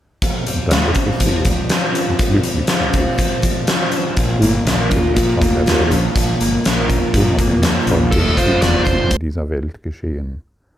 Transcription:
0.22 F2, kick, closed hi-hat
0.47 G3, closed hi-hat
0.71 F4, snare, closed hi-hat
0.95 C4, kick, closed hi-hat
1.20 F3, kick, closed hi-hat
1.45 G3, kick, closed hi-hat
1.69 C4, snare, closed hi-hat
1.95 F3, closed hi-hat
2.19 F2, kick, closed hi-hat
2.43 G3, closed hi-hat
2.67 F4, snare, closed hi-hat
2.93 C4, kick, closed hi-hat
3.18 F3, kick, closed hi-hat
3.42 G3, kick, closed hi-hat
3.67 C4, snare, closed hi-hat
3.91 F3, closed hi-hat
4.17 A#1 A#2, kick, closed hi-hat
4.41 G1 A#3, closed hi-hat
4.65 A#1 A#4, snare, closed hi-hat
4.91 F4, kick, closed hi-hat
5.16 A#2 F3, kick, closed hi-hat
5.41 F1 A#3, kick, closed hi-hat
5.66 F2 F4, snare, closed hi-hat
5.91 A#1 F3, closed hi-hat
6.16 A#1 A#2, kick, closed hi-hat
6.40 G1 A#3, closed hi-hat
6.64 A#1 A#4, snare, closed hi-hat
6.90 F4, kick, closed hi-hat
7.14 A#2 F3, kick, closed hi-hat
7.39 F1 A#3, kick, closed hi-hat
7.62 F2 F4, snare, closed hi-hat
7.86 A#1 F3, closed hi-hat
8.11 F1 F2 A4, kick, crash
8.37 F1 F4 C5, kick, closed hi-hat
8.62 F1 C4 D5, snare, closed hi-hat
8.84 F1 G3 C5, kick, closed hi-hat
9.11 F1 F3, kick, closed hi-hat

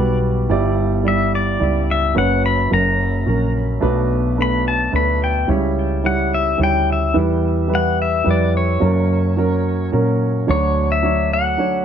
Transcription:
Already playing: G1 B1 G2 G3 F#4 B4 D5
0.49 G1 G2 G3 E4 D5
1.04 G3 E4 D5
1.08 E5
1.35 D5
1.60 C#2 G3 E4 D5
1.91 E5
2.15 F#1 F#2 F#3 C#4 B4 F#5
2.46 B5
2.71 F#1 F#2 F#3 C#4 A#4 A#5
3.26 A#1 F#3 C#4 A#4
3.80 B1 B2 A3 D4 B4
4.37 A3 D4 B4
4.42 B5
4.68 A5
4.92 D2 A3 D4 B4
4.96 B5
5.24 G5
5.48 C#2 C#3 G3 E4 C#5
6.03 G3 E4 C#5 F#5
6.34 E5
6.58 D2 G3 E4 C#5
6.63 G5
6.92 E5
7.14 E2 E3 G3 E4 B4
7.68 G3 E4 B4
7.75 F#5
8.02 E5
8.24 F2 G3 E4 B4
8.31 D5
8.57 C#5
8.80 F#1 F#2 F#3 C#4 A#4
9.37 F#3 C#4 A#4
9.92 A#2 F#3 C#4 A#4
10.47 D2 D3 F#3 D4 C#5
10.92 E5
11.03 F#3 D4 C#5
11.33 F#5
11.58 F#3 D4 C#5

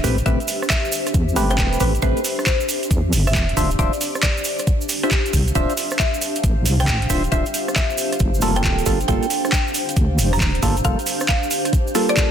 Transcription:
Already playing: D4 G4 C5 E5
0.04 A1 A3 C4 G4 B4, kick, open hi-hat, shaker
0.18 closed hi-hat, shaker
0.26 A1 A3 C4 G4 B4 E5, kick, closed hi-hat, shaker
0.40 closed hi-hat, shaker
0.48 open hi-hat, shaker
0.62 cross-stick, shaker
0.70 E5, kick, clap, shaker
0.85 shaker
0.92 open hi-hat, shaker
1.06 cross-stick, closed hi-hat, shaker
1.14 E2, kick, closed hi-hat, shaker
1.29 shaker
1.36 G1 A3 C4 G4 B4, open hi-hat, shaker
1.50 G5, cross-stick, closed hi-hat, shaker
1.58 E1, kick, clap, shaker
1.73 closed hi-hat, shaker
1.80 A1 A3 C4 G4 B4, kick, open hi-hat, shaker
1.95 closed hi-hat, shaker
2.02 A1 A3 C4 G4 B4 C5, kick, closed hi-hat, shaker
2.17 closed hi-hat, shaker
2.24 open hi-hat, shaker
2.39 cross-stick, shaker
2.46 C5, kick, clap, shaker
2.60 shaker
2.69 open hi-hat, shaker
2.83 closed hi-hat, shaker
2.91 E2, kick, closed hi-hat, shaker
3.13 G1, open hi-hat, shaker
3.27 E5, cross-stick, open hi-hat, shaker
3.35 E1, kick, clap, shaker
3.49 closed hi-hat
3.57 D1 D4 F4 C5 E5, kick, open hi-hat, shaker
3.71 C5, closed hi-hat, shaker
3.79 D1 D4 F4 C5 D5 E5, kick, closed hi-hat, shaker
3.87 G4
3.93 closed hi-hat, shaker
4.01 open hi-hat, shaker
4.15 cross-stick, shaker
4.22 D5, kick, clap, shaker
4.37 shaker
4.44 open hi-hat, shaker
4.59 F5, cross-stick, closed hi-hat, shaker
4.67 kick, closed hi-hat, shaker
4.81 shaker
4.89 open hi-hat, shaker
5.03 D4 F4 G4 C5 E5, cross-stick, closed hi-hat, shaker
5.11 kick, clap, shaker
5.26 closed hi-hat, shaker
5.33 C2, kick, open hi-hat, shaker
5.48 closed hi-hat, shaker
5.55 D1 D4 F4 C5 E5, kick, closed hi-hat, shaker
5.70 closed hi-hat, shaker
5.77 open hi-hat, shaker
5.90 cross-stick, shaker
5.99 E5, kick, clap, shaker
6.14 shaker
6.21 open hi-hat, shaker
6.36 closed hi-hat, shaker
6.44 A1, kick, closed hi-hat, shaker
6.66 C2, open hi-hat, shaker
6.80 G5, cross-stick, open hi-hat, shaker
6.87 A1, kick, clap, shaker
7.02 closed hi-hat
7.10 D1 D4 F4 C5 E5, kick, open hi-hat, shaker
7.24 closed hi-hat, shaker
7.32 D1 D4 F4 C5 E5, kick, closed hi-hat, shaker
7.46 closed hi-hat, shaker
7.54 open hi-hat, shaker
7.68 cross-stick, shaker
7.76 E5, kick, clap, shaker
7.90 shaker
7.98 open hi-hat, shaker
8.12 cross-stick, closed hi-hat, shaker
8.19 G1, kick, closed hi-hat, shaker
8.34 shaker
8.41 F1 G3 A#3 F4 A4, open hi-hat, shaker
8.56 G5, cross-stick, closed hi-hat, shaker
8.64 D1, kick, clap, shaker
8.79 closed hi-hat, shaker
8.86 G1 G3 A#3 F4 A4, kick, open hi-hat, shaker
9.00 closed hi-hat, shaker
9.08 G1 G3 A#3 F4 A4 G5, kick, closed hi-hat, shaker
9.23 closed hi-hat, shaker
9.30 open hi-hat, shaker
9.45 cross-stick, shaker
9.52 G5, kick, clap, shaker
9.68 shaker
9.74 open hi-hat, shaker
9.89 closed hi-hat, shaker
9.96 D2, kick, closed hi-hat, shaker
10.18 F1, open hi-hat, shaker
10.33 A#5, cross-stick, open hi-hat, shaker
10.41 D1, kick, clap, shaker
10.55 closed hi-hat
10.63 G1 G3 A#3 F4 A4, kick, open hi-hat, shaker
10.77 closed hi-hat, shaker
10.84 G1 G3 A#3 F4 A4 F5, kick, closed hi-hat, shaker
10.99 closed hi-hat, shaker
11.06 open hi-hat, shaker
11.20 cross-stick, shaker
11.28 F5, kick, clap, shaker
11.43 shaker
11.51 open hi-hat, shaker
11.65 cross-stick, closed hi-hat, shaker
11.73 kick, closed hi-hat, shaker
11.87 shaker
11.95 G3 A#3 F4 A4, open hi-hat, shaker
12.09 D5, cross-stick, closed hi-hat, shaker
12.17 kick, clap, shaker

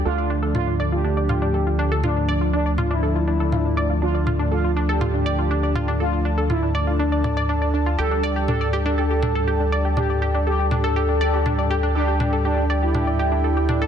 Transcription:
0.05 D2 D3 F3 A3 D4 F4 A4 D5 A5
0.18 F4
0.30 D4
0.43 A4
0.55 F4, mid tom
0.67 D4
0.80 D5
0.92 F4 G4
1.04 D3 A3 D4
1.17 D5
1.29 F4, mid tom
1.42 D4
1.54 A4
1.67 F4
1.79 D4
1.92 A4
2.04 D3 A3 D4 F4, mid tom
2.16 D4
2.29 D5
2.41 F4
2.53 D4
2.66 D5
2.78 F4, mid tom
2.91 D4 E4
3.03 A4
3.15 F4
3.28 D3 A3 D4
3.40 D3 A3 D4 A4
3.52 F4, mid tom
3.65 D4
3.77 D5
3.90 F4
4.02 D3 A3 D4 F4
4.15 D5
4.27 F4, mid tom
4.39 D4
4.52 F4 A4
4.64 F4
4.76 D4
4.89 G4 A4
5.01 D3 A3 D4 F4, mid tom
5.14 D4
5.26 D5
5.39 F4
5.51 D4
5.63 D5
5.76 F4, mid tom
5.88 D4
6.00 D3 A3 D4 F4 A4
6.13 F4
6.25 D4
6.38 A4
6.50 E4 F4, mid tom
6.62 D4
6.75 D5
6.87 D4 F4
6.99 D4
7.12 D5
7.24 D5, mid tom
7.37 D5
7.49 D4
7.62 D5
7.74 D4
7.86 F4
7.99 D2 G3 D4 G4 A4 D5
8.11 D4
8.23 D5
8.36 G4
8.48 D4 A4, mid tom
8.61 D5
8.73 G4
8.86 D4 A4
8.98 G3 D4 G4 A4
9.11 G4
9.23 D4, mid tom
9.35 A4
9.48 G4
9.60 D4
9.72 D5
9.85 G4
9.97 G3 D4 G4, mid tom
10.10 D5
10.22 G4
10.35 D4
10.47 G4 A4
10.59 G4
10.71 D4, mid tom
10.84 A4
10.96 G4
11.09 D4
11.21 G3 D4 G4 D5
11.34 G3 D4 G4
11.46 D4, mid tom
11.58 D5
11.71 G4
11.83 D4
11.95 G3 D4 G4 A4 G5
12.08 G4
12.20 D4, mid tom
12.33 A4
12.45 D4 G4
12.58 D4
12.70 D5
12.82 E4 G4
12.95 G3 D4 G4, mid tom
13.07 D5
13.19 G4
13.32 D4
13.44 A4
13.57 G4
13.69 D4, mid tom
13.82 A4

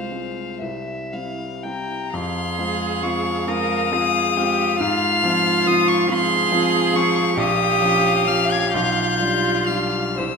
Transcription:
Already playing: C2 G#3 C4 F4 C5 F5
0.11 G#3 C4 F4
0.61 C2 E5
1.13 G3 C4 E4 F5
1.63 G3 C4 E4 G5 A#5
2.13 F2 G#4 F5 C6
2.58 G#3 C4 F4
3.02 G#3 C4 F4 C#6
3.46 G#3 C4 F4 A#4 D#6
3.91 G#3 C4 F4 G#4
4.36 G#3 C4 F4 G4
4.80 G#2 F4 F6
5.24 F3 C4 F4
5.66 F3 C4 F4 D#6
5.88 C#6
6.08 F3 C4 F4 G#4 C6
6.52 F3 C4 F4
6.94 F3 C4 F4 C#6
7.36 A#1 G4 F5 D#6
7.82 F3 C#4 F4
8.27 F3 C#4 F4 F6
8.51 G#6
8.73 B1 F4 G6
9.20 G3 D4 F4
9.66 G3 D4 F4 F6
10.18 C2 E4 C5 E6

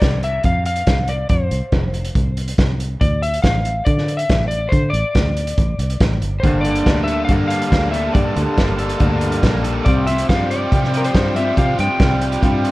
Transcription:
Already playing: D5
0.01 C2, kick, snare, closed hi-hat
0.23 E5, closed hi-hat
0.43 F2 F5, kick, closed hi-hat
0.65 F5, closed hi-hat
0.76 closed hi-hat
0.87 C2, kick, snare, closed hi-hat
1.07 D5, closed hi-hat
1.29 F2 C5, kick, closed hi-hat
1.51 C2, closed hi-hat
1.72 F1, kick, snare, closed hi-hat
1.94 closed hi-hat
2.05 closed hi-hat
2.15 C2, kick, closed hi-hat
2.37 closed hi-hat
2.48 closed hi-hat
2.58 C2, kick, snare, closed hi-hat
2.80 closed hi-hat
3.01 D2 D5, kick, closed hi-hat
3.22 E5, closed hi-hat
3.33 closed hi-hat
3.42 A1 F5, kick, snare, closed hi-hat
3.65 closed hi-hat
3.85 D3 D5, kick, closed hi-hat
3.98 snare
4.08 closed hi-hat
4.17 E5, closed hi-hat
4.29 A1, kick, snare, closed hi-hat
4.48 D5, closed hi-hat
4.69 D3 C5, kick, closed hi-hat
4.90 A1 D5
4.94 closed hi-hat
5.15 D2, kick, snare, closed hi-hat
5.37 closed hi-hat
5.47 closed hi-hat
5.58 A1, kick, closed hi-hat
5.79 C2, closed hi-hat
5.90 closed hi-hat
6.00 A1, kick, snare, closed hi-hat
6.21 G1, closed hi-hat
6.40 G2 G4 C5 A5, kick, closed hi-hat
6.44 G1 D3 G3 A#3 D4 A4
6.61 D5, closed hi-hat
6.65 D3 G3 A#3 D4 A4
6.75 closed hi-hat
6.86 D2 G3 A#3 D4 A4, kick, snare, closed hi-hat
7.04 A4 E5, closed hi-hat
7.25 A#3 F5, closed hi-hat
7.29 G2 D3 G3 A#3 D4 A4, kick
7.48 G3 F5, closed hi-hat
7.62 closed hi-hat
7.71 D2 G3 A#3 D4 A4, kick, snare, closed hi-hat
7.91 G3 A#3 D4 A4 E5, closed hi-hat
8.13 G2 D3 G3 A#3 D4 A4 D5, kick, closed hi-hat
8.35 D2 D3 G3 A#3 D4 A4, closed hi-hat
8.57 G1 G3 A#3 D4 A4, kick, snare, closed hi-hat
8.78 A4, closed hi-hat
8.89 closed hi-hat
8.99 D2 G2 D3 G3 A#3 D4 A4, kick, closed hi-hat
9.21 G3, closed hi-hat
9.32 closed hi-hat
9.42 A#1 G3 A#3 D4 A4, kick, snare, closed hi-hat
9.63 A4, closed hi-hat
9.85 C2 C3 F3 C4 F4 G4 C5 D5 G5, kick, closed hi-hat
10.07 F3 C4 F4 G4 E5, closed hi-hat
10.18 closed hi-hat
10.28 G2 F3 G3 C4 F4 G4 F5, kick, snare, closed hi-hat
10.50 G4 D5, closed hi-hat
10.71 C3 F3 G3 C4 F4 G4, kick, closed hi-hat
10.84 snare
10.93 F3, closed hi-hat
10.97 A#4
11.04 C5, closed hi-hat
11.14 G2 F3 G3 C4 F4 G4, kick, snare, closed hi-hat
11.36 C4 F4 G4 E5, closed hi-hat
11.56 C3 F3 C4 F4 G4 F5, kick, closed hi-hat
11.78 G2 F3 C4 F4 G4 G5, closed hi-hat
11.99 C2 F3 G3 C4 F4 G4, kick, snare, closed hi-hat
12.21 G4, closed hi-hat
12.32 closed hi-hat
12.42 G2 C3 F3 G3 C4 F4 G4, kick, closed hi-hat
12.64 F3, closed hi-hat

